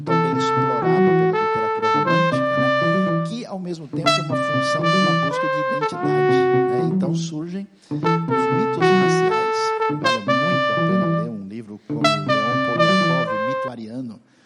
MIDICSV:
0, 0, Header, 1, 4, 480
1, 0, Start_track
1, 0, Tempo, 497512
1, 70, Time_signature, 4, 2, 24, 8
1, 13200, End_track
2, 0, Start_track
2, 0, Title_t, "Trumpet"
2, 0, Program_c, 0, 56
2, 87, Note_on_c, 0, 69, 88
2, 302, Note_off_c, 0, 69, 0
2, 332, Note_on_c, 0, 69, 85
2, 798, Note_on_c, 0, 66, 96
2, 812, Note_off_c, 0, 69, 0
2, 1274, Note_off_c, 0, 66, 0
2, 1286, Note_on_c, 0, 69, 84
2, 1724, Note_off_c, 0, 69, 0
2, 1750, Note_on_c, 0, 69, 100
2, 1973, Note_off_c, 0, 69, 0
2, 1982, Note_on_c, 0, 72, 109
2, 2209, Note_off_c, 0, 72, 0
2, 2242, Note_on_c, 0, 74, 101
2, 3156, Note_off_c, 0, 74, 0
2, 3918, Note_on_c, 0, 76, 125
2, 4023, Note_off_c, 0, 76, 0
2, 4164, Note_on_c, 0, 74, 99
2, 4603, Note_off_c, 0, 74, 0
2, 4654, Note_on_c, 0, 74, 116
2, 5088, Note_off_c, 0, 74, 0
2, 5123, Note_on_c, 0, 72, 91
2, 5563, Note_off_c, 0, 72, 0
2, 5610, Note_on_c, 0, 69, 93
2, 5661, Note_off_c, 0, 69, 0
2, 5734, Note_on_c, 0, 66, 96
2, 6645, Note_off_c, 0, 66, 0
2, 7761, Note_on_c, 0, 69, 93
2, 7866, Note_off_c, 0, 69, 0
2, 8009, Note_on_c, 0, 69, 97
2, 8447, Note_off_c, 0, 69, 0
2, 8499, Note_on_c, 0, 66, 106
2, 8932, Note_off_c, 0, 66, 0
2, 8976, Note_on_c, 0, 69, 94
2, 9410, Note_off_c, 0, 69, 0
2, 9453, Note_on_c, 0, 69, 93
2, 9556, Note_off_c, 0, 69, 0
2, 9692, Note_on_c, 0, 72, 108
2, 9795, Note_off_c, 0, 72, 0
2, 9922, Note_on_c, 0, 74, 105
2, 10838, Note_off_c, 0, 74, 0
2, 11619, Note_on_c, 0, 76, 117
2, 11720, Note_off_c, 0, 76, 0
2, 11853, Note_on_c, 0, 74, 101
2, 12290, Note_off_c, 0, 74, 0
2, 12331, Note_on_c, 0, 74, 120
2, 12768, Note_off_c, 0, 74, 0
2, 12798, Note_on_c, 0, 72, 91
2, 13200, Note_off_c, 0, 72, 0
2, 13200, End_track
3, 0, Start_track
3, 0, Title_t, "Clean electric guitar"
3, 0, Program_c, 1, 27
3, 70, Note_on_c, 1, 52, 93
3, 276, Note_off_c, 1, 52, 0
3, 314, Note_on_c, 1, 48, 82
3, 519, Note_off_c, 1, 48, 0
3, 547, Note_on_c, 1, 48, 84
3, 755, Note_off_c, 1, 48, 0
3, 793, Note_on_c, 1, 52, 84
3, 898, Note_off_c, 1, 52, 0
3, 924, Note_on_c, 1, 54, 81
3, 1020, Note_off_c, 1, 54, 0
3, 1031, Note_on_c, 1, 52, 91
3, 1237, Note_off_c, 1, 52, 0
3, 1875, Note_on_c, 1, 50, 68
3, 1974, Note_off_c, 1, 50, 0
3, 1991, Note_on_c, 1, 52, 99
3, 2196, Note_off_c, 1, 52, 0
3, 2239, Note_on_c, 1, 48, 87
3, 2441, Note_off_c, 1, 48, 0
3, 2484, Note_on_c, 1, 48, 79
3, 2683, Note_off_c, 1, 48, 0
3, 2717, Note_on_c, 1, 52, 89
3, 2820, Note_off_c, 1, 52, 0
3, 2838, Note_on_c, 1, 54, 73
3, 2935, Note_off_c, 1, 54, 0
3, 2957, Note_on_c, 1, 52, 90
3, 3160, Note_off_c, 1, 52, 0
3, 3794, Note_on_c, 1, 50, 64
3, 3890, Note_off_c, 1, 50, 0
3, 3902, Note_on_c, 1, 50, 90
3, 4111, Note_off_c, 1, 50, 0
3, 4145, Note_on_c, 1, 48, 91
3, 4353, Note_off_c, 1, 48, 0
3, 4379, Note_on_c, 1, 48, 80
3, 4589, Note_off_c, 1, 48, 0
3, 4622, Note_on_c, 1, 52, 84
3, 4731, Note_off_c, 1, 52, 0
3, 4758, Note_on_c, 1, 54, 77
3, 4855, Note_off_c, 1, 54, 0
3, 4864, Note_on_c, 1, 52, 94
3, 5072, Note_off_c, 1, 52, 0
3, 5820, Note_on_c, 1, 50, 95
3, 6030, Note_off_c, 1, 50, 0
3, 6067, Note_on_c, 1, 48, 84
3, 6274, Note_off_c, 1, 48, 0
3, 6306, Note_on_c, 1, 48, 82
3, 6513, Note_off_c, 1, 48, 0
3, 6547, Note_on_c, 1, 52, 82
3, 6655, Note_off_c, 1, 52, 0
3, 6667, Note_on_c, 1, 54, 71
3, 6769, Note_off_c, 1, 54, 0
3, 6783, Note_on_c, 1, 52, 86
3, 6992, Note_off_c, 1, 52, 0
3, 7632, Note_on_c, 1, 50, 68
3, 7732, Note_off_c, 1, 50, 0
3, 7746, Note_on_c, 1, 52, 96
3, 7953, Note_off_c, 1, 52, 0
3, 7988, Note_on_c, 1, 48, 85
3, 8195, Note_off_c, 1, 48, 0
3, 8219, Note_on_c, 1, 48, 83
3, 8430, Note_off_c, 1, 48, 0
3, 8465, Note_on_c, 1, 52, 83
3, 8574, Note_off_c, 1, 52, 0
3, 8586, Note_on_c, 1, 54, 79
3, 8689, Note_off_c, 1, 54, 0
3, 8698, Note_on_c, 1, 52, 82
3, 8910, Note_off_c, 1, 52, 0
3, 9547, Note_on_c, 1, 50, 73
3, 9650, Note_off_c, 1, 50, 0
3, 9907, Note_on_c, 1, 48, 82
3, 10115, Note_off_c, 1, 48, 0
3, 10144, Note_on_c, 1, 48, 85
3, 10353, Note_off_c, 1, 48, 0
3, 10392, Note_on_c, 1, 52, 93
3, 10498, Note_off_c, 1, 52, 0
3, 10508, Note_on_c, 1, 54, 77
3, 10611, Note_off_c, 1, 54, 0
3, 10632, Note_on_c, 1, 52, 92
3, 10838, Note_off_c, 1, 52, 0
3, 11478, Note_on_c, 1, 50, 73
3, 11576, Note_off_c, 1, 50, 0
3, 11590, Note_on_c, 1, 50, 94
3, 11797, Note_off_c, 1, 50, 0
3, 11834, Note_on_c, 1, 48, 90
3, 12039, Note_off_c, 1, 48, 0
3, 12077, Note_on_c, 1, 48, 80
3, 12281, Note_off_c, 1, 48, 0
3, 12308, Note_on_c, 1, 52, 87
3, 12417, Note_off_c, 1, 52, 0
3, 12436, Note_on_c, 1, 54, 76
3, 12535, Note_off_c, 1, 54, 0
3, 12552, Note_on_c, 1, 52, 92
3, 12758, Note_off_c, 1, 52, 0
3, 13200, End_track
4, 0, Start_track
4, 0, Title_t, "Muted clean electric guitar strokes"
4, 5710, Note_on_c, 9, 29, 66
4, 5807, Note_off_c, 9, 29, 0
4, 9666, Note_on_c, 9, 29, 93
4, 9763, Note_off_c, 9, 29, 0
4, 13200, End_track
0, 0, End_of_file